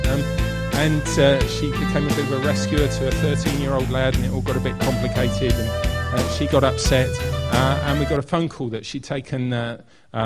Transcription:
<<
  \new Staff \with { instrumentName = "Lead electric guitar" } { \time 4/4 \key a \dorian \tempo 4 = 88 c''4. b'8 a'8 g'8 g'8 c''8~ | c''4 r2 e''8 d''8~ | d''4~ \tuplet 3/2 { d''8. r16 a'8 b'4 d''8~ } d''8 e''8 | }
  \new Staff \with { instrumentName = "Tonewheel organ" } { \time 4/4 \key a \dorian <c' e' a'>4. r4 <c' e' a'>8 r8 <c' e' a'>8 | <c' e' a'>4. r4 <c' e' a'>8 r8 <c' e' a'>8 | <b e' g'>4. r4 <b e' g'>8 r8 <b e' g'>8 | }
  \new Staff \with { instrumentName = "Distorted electric guitar" } { \clef bass \time 4/4 \key a \dorian <a, e>8 <a, e>8 <a, e>8 <a, e>8 <a, fis>8 <a, fis>8 <a, g>8 <a, g>8 | <a, e>8 <a, e>8 <a, e>8 <a, e>8 <a, fis>8 <a, fis>8 <a, g>8 <a, g>8 | <e, b,>8 <e, b,>8 <e, b,>8 <e, b,>8 <e, cis>8 <e, cis>8 <e, d>8 <e, d>8 | }
  \new Staff \with { instrumentName = "Fingered electric bass" } { \clef bass \time 4/4 \key a \dorian a,,8 a,,8 a,,4 a,,8 a,,8 a,8 g,8 | a,,8 a,,8 a,,8 a,,8 g,,4 a,,8 g,,8 | e,,8 e,,8 e,,4 e,,8 e,,8 e,8 d,8 | }
  \new DrumStaff \with { instrumentName = "Drums" } \drummode { \time 4/4 <hho bd>8 <hho bd>8 <hho sn>8 hho8 <hho bd>8 hho8 <hho sn>8 hho8 | <hho bd>8 <hho bd>8 <hho sn>8 hho8 <hho bd>8 hho8 <hho sn>8 hho8 | <hho bd>8 <hho bd>8 <hho sn>8 hho8 <hho bd>8 hho8 <hho sn>8 hho8 | }
>>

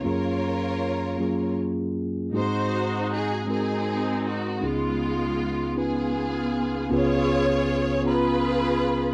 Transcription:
<<
  \new Staff \with { instrumentName = "String section" } { \time 6/8 \key cis \mixolydian \tempo 4. = 52 << { cis''2 r4 | bis'4 gis'8 gis'4 fis'8 | eis'4. gis'4. | cis''4. b'4. | } \\ { <eis' ais'>2 r4 | <dis' fis'>4. <bis dis'>4. | <gis b>4. <b eis'>4. | <eis' gis'>4. <eis' gis'>4. | } >> }
  \new Staff \with { instrumentName = "Tine electric piano" } { \time 6/8 \key cis \mixolydian <fis ais cis' eis' gis'>4 r8 <fis ais cis' eis' gis'>4 r8 | <gis ais bis dis' fis' gis'>4 r8 <gis bis dis' fis' ais'>4 r8 | <b cis' dis' eis' gis'>4 r8 <b cis' dis' eis' b'>4 r8 | <b cis' eis' gis' b'>4 r8 <b cis' eis' gis' ais''>4 r8 | }
  \new Staff \with { instrumentName = "Tine electric piano" } { \clef bass \time 6/8 \key cis \mixolydian fis,2. | gis,2. | <cis, cis>2. | <cis, cis>2. | }
>>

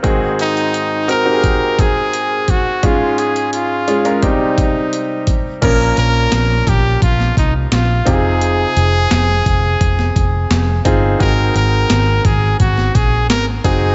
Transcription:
<<
  \new Staff \with { instrumentName = "Trumpet" } { \time 4/4 \key aes \major \tempo 4 = 86 r8 ees'4 bes'4 aes'4 ges'8 | f'8 aes'8 f'4 ees'4. r8 | bes'8 bes'4 g'8 f'8 ees'8 f'8 aes'8~ | aes'2.~ aes'8 r8 |
bes'8 bes'4 aes'8 ges'8 aes'8 bes'8 aes'8 | }
  \new Staff \with { instrumentName = "Grand piano" } { \time 4/4 \key aes \major <c' ees' ges' aes'>4~ <c' ees' ges' aes'>16 r16 <c' ees' ges' bes'>16 <c' ees' ges' g' aes'>4. r8. | <aes des' f' aes'>4~ <aes des' f' aes'>16 r16 <aes des' f' aes'>16 <aes des' f' bes'>16 <g c' ees' g'>4. r8 | <bes des' f' bes'>4. r2 <c' ees' f' g' aes'>8~ | <c' ees' f' g' aes'>4 r2 r8 <c' ees' f' aes'>8 |
<c' ees' ges' aes'>4. r2 <c' ees' ges' aes'>8 | }
  \new Staff \with { instrumentName = "Grand piano" } { \clef bass \time 4/4 \key aes \major <aes, ees>1 | aes,2 c2 | <bes, f>4. r2 c8~ | c4 r2. |
<aes, ees>4. r2 r8 | }
  \new Staff \with { instrumentName = "Picked electric bass" } { \clef bass \time 4/4 \key aes \major r1 | r1 | bes,,8 bes,,8 bes,,8 bes,,8 bes,,8 c,8 bes,,8 f,,8~ | f,,8 f,,8 f,,8 f,,8 f,,8 f,,8 f,,8 g,,8 |
aes,,8 aes,,8 aes,,8 aes,,8 aes,,8 bes,,8 aes,,8 ges,,8 | }
  \new DrumStaff \with { instrumentName = "Drums" } \drummode { \time 4/4 <hh bd>8 hh16 hh16 hh8 hh8 <hh bd>8 <hh bd>8 hh8 <hh bd>8 | <hh bd>8 hh16 hh16 hh8 hh16 hh16 <hh bd>8 <hh bd>8 hh8 <hh bd>8 | <cymc hh bd>8 hh8 <hc hh sn>8 <hh bd>8 <hh bd>16 sn16 <hh bd>8 <hc hh sn>8 <hh bd>8 | hh8 hh8 <hc hh sn>8 <hh bd>8 <hh bd>16 sn16 <hh bd>8 <hc hh sn>8 <hh bd>8 |
<hh bd>8 hh8 <hc hh sn>8 <hh bd>8 <hh bd>16 sn16 <hh bd>8 <hc hh sn>8 <hh bd>8 | }
>>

